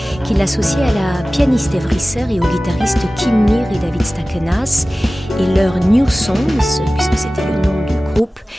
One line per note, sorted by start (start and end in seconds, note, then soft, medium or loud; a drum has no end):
0.00 0.34 D3 medium
0.00 0.34 F#3 medium
0.00 0.39 F#3 soft
0.00 0.34 A3 medium
0.00 0.39 A3 soft
0.00 0.38 D4 medium
0.00 0.34 F#4 medium
0.00 0.38 F#4 medium
0.00 0.38 A4 medium
0.00 0.38 D5 medium
0.00 0.38 F#5 medium
0.00 0.38 A5 medium
0.10 0.34 B1 medium
0.10 closed hi-hat medium
0.10 floor tom medium
0.36 1.62 C#2 loud
0.36 2.43 C#3 medium
0.36 2.43 E3 medium
0.36 2.43 A3 medium
0.36 2.43 E4 medium
0.36 kick medium
0.36 closed hi-hat medium
0.62 2.40 E3 soft
0.62 2.40 A3 soft
0.62 2.40 C#4 medium
0.62 closed hi-hat medium
0.62 floor tom medium
0.75 closed hi-hat soft
0.88 kick loud
0.88 snare medium
0.88 closed hi-hat medium
1.15 closed hi-hat medium
1.27 closed hi-hat soft
1.40 kick medium
1.40 closed hi-hat medium
1.66 1.90 C#2 medium
1.66 closed hi-hat medium
1.66 floor tom medium
1.91 2.16 F#1 medium
1.91 kick medium
1.91 snare loud
1.91 closed hi-hat medium
2.18 2.42 A1 medium
2.18 closed hi-hat medium
2.18 floor tom medium
2.42 3.70 B1 loud
2.42 4.50 D3 medium
2.42 2.78 F#3 soft
2.42 2.78 B3 soft
2.42 4.50 B3 medium
2.42 2.79 D4 medium
2.42 4.50 D4 medium
2.42 2.81 B4 medium
2.42 2.83 B5 medium
2.42 kick medium
2.42 closed hi-hat medium
2.70 closed hi-hat medium
2.70 floor tom medium
2.81 3.20 G4 medium
2.81 3.18 G5 loud
2.96 kick medium
2.96 snare medium
2.96 closed hi-hat medium
3.18 3.45 F#3 soft
3.18 3.45 B3 soft
3.18 3.46 D4 medium
3.18 4.20 F#5 medium
3.23 4.22 F#4 medium
3.23 closed hi-hat medium
3.48 kick loud
3.48 closed hi-hat medium
3.74 3.98 B1 medium
3.74 closed hi-hat medium
3.74 floor tom medium
4.00 4.26 G1 medium
4.00 kick medium
4.00 snare loud
4.00 closed hi-hat medium
4.26 4.50 E1 medium
4.26 closed hi-hat medium
4.26 floor tom medium
4.51 5.78 F#1 loud
4.51 6.58 C#3 medium
4.51 8.20 F#3 medium
4.51 6.57 A3 medium
4.51 8.20 F#4 medium
4.51 kick medium
4.51 closed hi-hat medium
4.78 closed hi-hat medium
4.78 floor tom medium
4.90 closed hi-hat soft
5.04 kick medium
5.04 snare loud
5.04 closed hi-hat medium
5.29 6.56 F#3 soft
5.29 6.56 A3 soft
5.29 6.56 C#4 medium
5.29 closed hi-hat medium
5.43 closed hi-hat soft
5.56 kick loud
5.56 closed hi-hat medium
5.82 6.06 F#1 medium
5.82 closed hi-hat medium
5.82 floor tom medium
6.08 6.32 E1 medium
6.08 kick loud
6.08 snare soft
6.21 snare medium
6.34 6.58 C#2 medium
6.34 snare medium
6.48 snare medium
6.59 7.86 D2 medium
6.59 8.20 D3 medium
6.59 8.20 A3 medium
6.59 6.97 A4 medium
6.59 7.00 A5 medium
6.59 kick medium
6.59 closed hi-hat medium
6.87 closed hi-hat medium
6.87 floor tom medium
6.99 7.36 F#4 medium
6.99 7.39 F#5 loud
6.99 closed hi-hat soft
7.12 kick loud
7.12 snare loud
7.12 closed hi-hat medium
7.38 7.72 F#3 medium
7.38 7.73 A3 medium
7.38 8.20 D4 medium
7.38 8.20 D5 medium
7.38 closed hi-hat medium
7.64 kick loud
7.64 closed hi-hat medium
7.89 8.14 D2 medium
7.89 closed hi-hat medium
7.89 floor tom medium
8.16 kick loud
8.16 snare loud
8.16 closed hi-hat medium